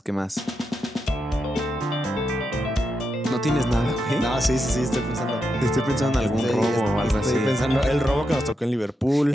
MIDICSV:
0, 0, Header, 1, 5, 480
1, 0, Start_track
1, 0, Tempo, 481541
1, 1078, Time_signature, 7, 3, 24, 8
1, 8497, End_track
2, 0, Start_track
2, 0, Title_t, "Clean electric guitar"
2, 0, Program_c, 0, 27
2, 1072, Note_on_c, 0, 76, 82
2, 1312, Note_off_c, 0, 76, 0
2, 1312, Note_on_c, 0, 74, 61
2, 1435, Note_off_c, 0, 74, 0
2, 1439, Note_on_c, 0, 72, 62
2, 1550, Note_on_c, 0, 69, 75
2, 1558, Note_off_c, 0, 72, 0
2, 1798, Note_off_c, 0, 69, 0
2, 1798, Note_on_c, 0, 65, 72
2, 1913, Note_on_c, 0, 74, 66
2, 1918, Note_off_c, 0, 65, 0
2, 2034, Note_off_c, 0, 74, 0
2, 2034, Note_on_c, 0, 72, 76
2, 2155, Note_off_c, 0, 72, 0
2, 2159, Note_on_c, 0, 69, 68
2, 2398, Note_off_c, 0, 69, 0
2, 2398, Note_on_c, 0, 74, 66
2, 2509, Note_off_c, 0, 74, 0
2, 2513, Note_on_c, 0, 72, 70
2, 2635, Note_off_c, 0, 72, 0
2, 2642, Note_on_c, 0, 76, 70
2, 2747, Note_off_c, 0, 76, 0
2, 2759, Note_on_c, 0, 76, 86
2, 2991, Note_off_c, 0, 76, 0
2, 2995, Note_on_c, 0, 74, 68
2, 3116, Note_off_c, 0, 74, 0
2, 3126, Note_on_c, 0, 72, 65
2, 3232, Note_off_c, 0, 72, 0
2, 3232, Note_on_c, 0, 69, 75
2, 3473, Note_on_c, 0, 65, 79
2, 3474, Note_off_c, 0, 69, 0
2, 3589, Note_on_c, 0, 74, 68
2, 3594, Note_off_c, 0, 65, 0
2, 3710, Note_off_c, 0, 74, 0
2, 3714, Note_on_c, 0, 72, 73
2, 3835, Note_off_c, 0, 72, 0
2, 3843, Note_on_c, 0, 69, 71
2, 4079, Note_off_c, 0, 69, 0
2, 4082, Note_on_c, 0, 74, 63
2, 4199, Note_off_c, 0, 74, 0
2, 4204, Note_on_c, 0, 72, 69
2, 4313, Note_off_c, 0, 72, 0
2, 4313, Note_on_c, 0, 76, 67
2, 4414, Note_off_c, 0, 76, 0
2, 4426, Note_on_c, 0, 76, 84
2, 4664, Note_off_c, 0, 76, 0
2, 4668, Note_on_c, 0, 74, 63
2, 4794, Note_off_c, 0, 74, 0
2, 4794, Note_on_c, 0, 72, 65
2, 4912, Note_on_c, 0, 69, 72
2, 4915, Note_off_c, 0, 72, 0
2, 5155, Note_off_c, 0, 69, 0
2, 5155, Note_on_c, 0, 65, 77
2, 5272, Note_on_c, 0, 74, 68
2, 5275, Note_off_c, 0, 65, 0
2, 5394, Note_off_c, 0, 74, 0
2, 5398, Note_on_c, 0, 72, 78
2, 5517, Note_off_c, 0, 72, 0
2, 5521, Note_on_c, 0, 69, 71
2, 5758, Note_off_c, 0, 69, 0
2, 5765, Note_on_c, 0, 74, 68
2, 5873, Note_off_c, 0, 74, 0
2, 5877, Note_on_c, 0, 72, 63
2, 5996, Note_off_c, 0, 72, 0
2, 6000, Note_on_c, 0, 76, 64
2, 6110, Note_off_c, 0, 76, 0
2, 6122, Note_on_c, 0, 76, 84
2, 6359, Note_off_c, 0, 76, 0
2, 6369, Note_on_c, 0, 74, 67
2, 6476, Note_on_c, 0, 72, 67
2, 6482, Note_off_c, 0, 74, 0
2, 6602, Note_off_c, 0, 72, 0
2, 6602, Note_on_c, 0, 69, 75
2, 6842, Note_off_c, 0, 69, 0
2, 6842, Note_on_c, 0, 65, 71
2, 6959, Note_off_c, 0, 65, 0
2, 6961, Note_on_c, 0, 74, 68
2, 7085, Note_off_c, 0, 74, 0
2, 7085, Note_on_c, 0, 72, 76
2, 7196, Note_on_c, 0, 69, 68
2, 7201, Note_off_c, 0, 72, 0
2, 7436, Note_off_c, 0, 69, 0
2, 7440, Note_on_c, 0, 74, 67
2, 7563, Note_off_c, 0, 74, 0
2, 7563, Note_on_c, 0, 72, 60
2, 7681, Note_off_c, 0, 72, 0
2, 7681, Note_on_c, 0, 76, 70
2, 7792, Note_off_c, 0, 76, 0
2, 7804, Note_on_c, 0, 76, 84
2, 8041, Note_off_c, 0, 76, 0
2, 8046, Note_on_c, 0, 74, 63
2, 8167, Note_off_c, 0, 74, 0
2, 8167, Note_on_c, 0, 72, 59
2, 8282, Note_off_c, 0, 72, 0
2, 8284, Note_on_c, 0, 69, 70
2, 8497, Note_off_c, 0, 69, 0
2, 8497, End_track
3, 0, Start_track
3, 0, Title_t, "Clean electric guitar"
3, 0, Program_c, 1, 27
3, 1089, Note_on_c, 1, 50, 63
3, 1586, Note_on_c, 1, 60, 60
3, 1806, Note_on_c, 1, 53, 56
3, 2046, Note_on_c, 1, 64, 55
3, 2288, Note_on_c, 1, 67, 54
3, 2514, Note_on_c, 1, 45, 58
3, 2726, Note_off_c, 1, 45, 0
3, 2732, Note_off_c, 1, 64, 0
3, 2733, Note_off_c, 1, 50, 0
3, 2733, Note_off_c, 1, 67, 0
3, 2754, Note_on_c, 1, 46, 75
3, 2784, Note_off_c, 1, 60, 0
3, 3257, Note_on_c, 1, 57, 61
3, 3474, Note_off_c, 1, 53, 0
3, 3478, Note_on_c, 1, 53, 56
3, 3736, Note_on_c, 1, 60, 56
3, 3972, Note_on_c, 1, 69, 59
3, 4208, Note_off_c, 1, 53, 0
3, 4208, Note_on_c, 1, 53, 62
3, 4405, Note_off_c, 1, 46, 0
3, 4442, Note_on_c, 1, 45, 74
3, 4929, Note_off_c, 1, 57, 0
3, 4933, Note_on_c, 1, 62, 58
3, 5157, Note_off_c, 1, 53, 0
3, 5157, Note_on_c, 1, 53, 58
3, 5402, Note_off_c, 1, 60, 0
3, 5406, Note_on_c, 1, 65, 59
3, 5634, Note_off_c, 1, 69, 0
3, 5638, Note_on_c, 1, 69, 53
3, 5874, Note_off_c, 1, 45, 0
3, 5886, Note_on_c, 1, 45, 60
3, 6092, Note_off_c, 1, 45, 0
3, 6120, Note_on_c, 1, 43, 68
3, 6150, Note_off_c, 1, 65, 0
3, 6150, Note_off_c, 1, 69, 0
3, 6597, Note_off_c, 1, 62, 0
3, 6601, Note_on_c, 1, 57, 55
3, 6823, Note_off_c, 1, 53, 0
3, 6827, Note_on_c, 1, 55, 57
3, 7080, Note_on_c, 1, 60, 52
3, 7327, Note_on_c, 1, 65, 50
3, 7557, Note_on_c, 1, 50, 60
3, 7764, Note_off_c, 1, 55, 0
3, 7768, Note_off_c, 1, 50, 0
3, 7770, Note_off_c, 1, 43, 0
3, 7806, Note_on_c, 1, 50, 69
3, 8292, Note_off_c, 1, 57, 0
3, 8296, Note_off_c, 1, 60, 0
3, 8296, Note_on_c, 1, 60, 56
3, 8497, Note_off_c, 1, 50, 0
3, 8497, Note_off_c, 1, 60, 0
3, 8497, Note_off_c, 1, 65, 0
3, 8497, End_track
4, 0, Start_track
4, 0, Title_t, "Picked electric bass"
4, 0, Program_c, 2, 34
4, 1077, Note_on_c, 2, 38, 97
4, 1757, Note_off_c, 2, 38, 0
4, 1808, Note_on_c, 2, 50, 77
4, 2022, Note_off_c, 2, 50, 0
4, 2045, Note_on_c, 2, 43, 79
4, 2151, Note_off_c, 2, 43, 0
4, 2155, Note_on_c, 2, 36, 79
4, 2375, Note_off_c, 2, 36, 0
4, 2525, Note_on_c, 2, 36, 77
4, 2631, Note_off_c, 2, 36, 0
4, 2761, Note_on_c, 2, 34, 84
4, 2978, Note_off_c, 2, 34, 0
4, 3479, Note_on_c, 2, 34, 94
4, 3696, Note_off_c, 2, 34, 0
4, 3717, Note_on_c, 2, 33, 89
4, 3935, Note_off_c, 2, 33, 0
4, 4201, Note_on_c, 2, 34, 90
4, 4439, Note_off_c, 2, 34, 0
4, 4439, Note_on_c, 2, 33, 88
4, 5117, Note_off_c, 2, 33, 0
4, 5158, Note_on_c, 2, 45, 88
4, 5376, Note_off_c, 2, 45, 0
4, 5400, Note_on_c, 2, 33, 79
4, 5507, Note_off_c, 2, 33, 0
4, 5524, Note_on_c, 2, 38, 81
4, 5739, Note_off_c, 2, 38, 0
4, 5886, Note_on_c, 2, 38, 77
4, 5991, Note_off_c, 2, 38, 0
4, 6124, Note_on_c, 2, 31, 79
4, 6339, Note_off_c, 2, 31, 0
4, 6846, Note_on_c, 2, 31, 93
4, 7060, Note_off_c, 2, 31, 0
4, 7079, Note_on_c, 2, 29, 80
4, 7297, Note_off_c, 2, 29, 0
4, 7564, Note_on_c, 2, 37, 82
4, 7808, Note_off_c, 2, 37, 0
4, 7808, Note_on_c, 2, 38, 89
4, 8484, Note_off_c, 2, 38, 0
4, 8497, End_track
5, 0, Start_track
5, 0, Title_t, "Drums"
5, 365, Note_on_c, 9, 38, 61
5, 465, Note_off_c, 9, 38, 0
5, 474, Note_on_c, 9, 38, 69
5, 573, Note_off_c, 9, 38, 0
5, 592, Note_on_c, 9, 38, 74
5, 692, Note_off_c, 9, 38, 0
5, 716, Note_on_c, 9, 38, 77
5, 816, Note_off_c, 9, 38, 0
5, 829, Note_on_c, 9, 38, 81
5, 929, Note_off_c, 9, 38, 0
5, 950, Note_on_c, 9, 38, 86
5, 1050, Note_off_c, 9, 38, 0
5, 1061, Note_on_c, 9, 42, 82
5, 1074, Note_on_c, 9, 36, 103
5, 1161, Note_off_c, 9, 42, 0
5, 1174, Note_off_c, 9, 36, 0
5, 1313, Note_on_c, 9, 42, 55
5, 1316, Note_on_c, 9, 36, 57
5, 1412, Note_off_c, 9, 42, 0
5, 1415, Note_off_c, 9, 36, 0
5, 1553, Note_on_c, 9, 42, 78
5, 1561, Note_on_c, 9, 38, 96
5, 1653, Note_off_c, 9, 42, 0
5, 1661, Note_off_c, 9, 38, 0
5, 1800, Note_on_c, 9, 42, 57
5, 1808, Note_on_c, 9, 38, 28
5, 1899, Note_off_c, 9, 42, 0
5, 1907, Note_off_c, 9, 38, 0
5, 2034, Note_on_c, 9, 42, 78
5, 2133, Note_off_c, 9, 42, 0
5, 2275, Note_on_c, 9, 42, 58
5, 2374, Note_off_c, 9, 42, 0
5, 2518, Note_on_c, 9, 42, 57
5, 2618, Note_off_c, 9, 42, 0
5, 2748, Note_on_c, 9, 42, 81
5, 2757, Note_on_c, 9, 36, 98
5, 2848, Note_off_c, 9, 42, 0
5, 2857, Note_off_c, 9, 36, 0
5, 2991, Note_on_c, 9, 42, 55
5, 3091, Note_off_c, 9, 42, 0
5, 3233, Note_on_c, 9, 42, 75
5, 3241, Note_on_c, 9, 38, 88
5, 3332, Note_off_c, 9, 42, 0
5, 3340, Note_off_c, 9, 38, 0
5, 3466, Note_on_c, 9, 42, 50
5, 3566, Note_off_c, 9, 42, 0
5, 3703, Note_on_c, 9, 42, 75
5, 3710, Note_on_c, 9, 38, 30
5, 3715, Note_on_c, 9, 36, 91
5, 3802, Note_off_c, 9, 42, 0
5, 3810, Note_off_c, 9, 38, 0
5, 3814, Note_off_c, 9, 36, 0
5, 3950, Note_on_c, 9, 42, 58
5, 3958, Note_on_c, 9, 38, 33
5, 4049, Note_off_c, 9, 42, 0
5, 4057, Note_off_c, 9, 38, 0
5, 4193, Note_on_c, 9, 42, 54
5, 4201, Note_on_c, 9, 38, 29
5, 4292, Note_off_c, 9, 42, 0
5, 4300, Note_off_c, 9, 38, 0
5, 4428, Note_on_c, 9, 42, 78
5, 4434, Note_on_c, 9, 36, 106
5, 4528, Note_off_c, 9, 42, 0
5, 4534, Note_off_c, 9, 36, 0
5, 4673, Note_on_c, 9, 42, 56
5, 4677, Note_on_c, 9, 36, 57
5, 4773, Note_off_c, 9, 42, 0
5, 4777, Note_off_c, 9, 36, 0
5, 4904, Note_on_c, 9, 42, 69
5, 4912, Note_on_c, 9, 38, 100
5, 5004, Note_off_c, 9, 42, 0
5, 5012, Note_off_c, 9, 38, 0
5, 5158, Note_on_c, 9, 42, 51
5, 5258, Note_off_c, 9, 42, 0
5, 5402, Note_on_c, 9, 42, 66
5, 5502, Note_off_c, 9, 42, 0
5, 5633, Note_on_c, 9, 42, 57
5, 5733, Note_off_c, 9, 42, 0
5, 5878, Note_on_c, 9, 42, 55
5, 5978, Note_off_c, 9, 42, 0
5, 6118, Note_on_c, 9, 42, 86
5, 6122, Note_on_c, 9, 36, 98
5, 6218, Note_off_c, 9, 42, 0
5, 6222, Note_off_c, 9, 36, 0
5, 6358, Note_on_c, 9, 42, 54
5, 6457, Note_off_c, 9, 42, 0
5, 6598, Note_on_c, 9, 42, 79
5, 6606, Note_on_c, 9, 38, 97
5, 6697, Note_off_c, 9, 42, 0
5, 6705, Note_off_c, 9, 38, 0
5, 6841, Note_on_c, 9, 42, 52
5, 6941, Note_off_c, 9, 42, 0
5, 7080, Note_on_c, 9, 36, 98
5, 7081, Note_on_c, 9, 42, 74
5, 7179, Note_off_c, 9, 36, 0
5, 7181, Note_off_c, 9, 42, 0
5, 7320, Note_on_c, 9, 42, 56
5, 7420, Note_off_c, 9, 42, 0
5, 7573, Note_on_c, 9, 42, 55
5, 7673, Note_off_c, 9, 42, 0
5, 7804, Note_on_c, 9, 36, 106
5, 7808, Note_on_c, 9, 42, 76
5, 7904, Note_off_c, 9, 36, 0
5, 7907, Note_off_c, 9, 42, 0
5, 8043, Note_on_c, 9, 42, 51
5, 8044, Note_on_c, 9, 36, 65
5, 8143, Note_off_c, 9, 36, 0
5, 8143, Note_off_c, 9, 42, 0
5, 8285, Note_on_c, 9, 42, 68
5, 8293, Note_on_c, 9, 38, 104
5, 8385, Note_off_c, 9, 42, 0
5, 8393, Note_off_c, 9, 38, 0
5, 8497, End_track
0, 0, End_of_file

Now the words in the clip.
¿Qué más? No tienes nada, güey. No, sí, sí, sí, estoy pensando. Estoy pensando en algún robo o algo así. Estoy pensando el robo que nos tocó en Liverpool.